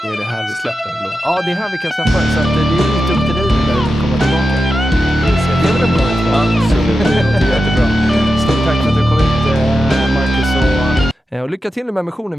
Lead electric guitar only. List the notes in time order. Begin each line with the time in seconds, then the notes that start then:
Already playing: E5
0.14 D5
0.30 F#5
0.66 E5
1.37 G5
1.91 F#5
2.45 D5
3.18 D5
4.21 G5
4.72 F#5
5.23 E5
5.96 E5
7.05 G5
7.45 F#5
7.59 F#5
8.09 D5
8.81 D5
9.91 G5
10.43 F#5
10.99 F5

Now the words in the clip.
Det är det här vi släpper ändå. Ja, det är här vi kan släppa det. Så att, eh, det är lite upp till dig nu när du vill komma tillbaka. Det, ser Det är väl en bra utmaning? Absolut, det låter jättebra. Stort tack för att du kom hit eh, Marcus och, eh, och lycka till med missionen.